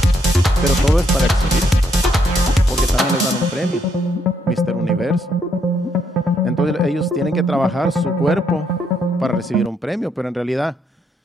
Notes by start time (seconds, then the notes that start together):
0.03 F3, kick, closed hi-hat, ride
0.14 F1, closed hi-hat
0.24 F1 F3, open hi-hat, ride
0.35 F2 F4, closed hi-hat
0.45 F#3, kick, clap, closed hi-hat, ride
0.56 F1 F3, closed hi-hat
0.67 F1, open hi-hat, ride
0.77 F1 F4, closed hi-hat
0.88 F#3, kick, closed hi-hat, ride
0.98 F1, closed hi-hat
1.09 F1 F3, open hi-hat, ride
1.19 F1 F3, closed hi-hat
1.30 kick, clap, closed hi-hat, ride
1.40 F1 D#3, closed hi-hat
1.51 F1 F3, open hi-hat, ride
1.62 F1 F#3, closed hi-hat
1.72 F3, kick, closed hi-hat, ride
1.83 F1, closed hi-hat
1.93 F1 F3, open hi-hat, ride
2.04 F1 F4, clap, closed hi-hat
2.14 F#3, kick, clap, closed hi-hat, ride
2.25 F1 F3, closed hi-hat
2.36 F1, open hi-hat, ride
2.46 F1 F4, closed hi-hat
2.57 F#3, kick, closed hi-hat, ride
2.67 F1, open hi-hat
2.78 F1 F4, open hi-hat, ride
2.88 F1, closed hi-hat
2.99 F#3, clap, closed hi-hat, ride
3.09 F3, closed hi-hat
3.20 G#3, open hi-hat, ride
3.31 G#3, closed hi-hat
3.41 F3
3.62 F3
3.73 F4
3.83 F#3
3.94 F3
4.15 F4
4.26 F#3
4.47 F3
4.57 F3
4.68 F#3
4.79 D#3
4.89 F3
5.00 F#3
5.10 F3
5.31 F3
5.42 F4
5.52 F#3
5.63 F3
5.84 F4
5.95 F#3
6.16 F3
6.26 F3
6.37 F#3
6.48 D#3
6.58 F3
6.69 F#3
6.79 F3
7.00 F3
7.11 F4
7.21 F#3
7.32 F3
7.53 F4
7.64 F#3
7.85 F3
7.95 F3
8.06 F#3
8.17 D#3
8.27 F3
8.38 F#3
8.48 F3
8.69 F3
8.80 F4
8.90 F#3
9.01 F3
9.22 F4
9.33 F#3
9.54 G#3